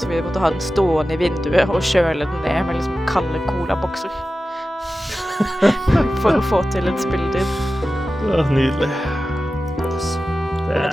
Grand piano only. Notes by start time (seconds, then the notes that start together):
0.01 B2 B3 D4 G4 B4
0.50 B3 D4 G4 B4
1.24 B3 D4 G4 B4
1.73 C3 C4 E4 G4 B4
2.46 C4 E4 G4 B4
3.18 C4 E4 G4 B4
5.87 C3 G3 C4 E4 G4 C5
6.84 G3 C4 E4 G4 C5
7.82 D3 B3 D4 F#4 A4 B4
8.80 B3 D4 F#4 A4 B4
9.78 E3 B3 E4 G4 A#4 F#5
9.85 B4
10.75 B3 E4 G4 B4 F#5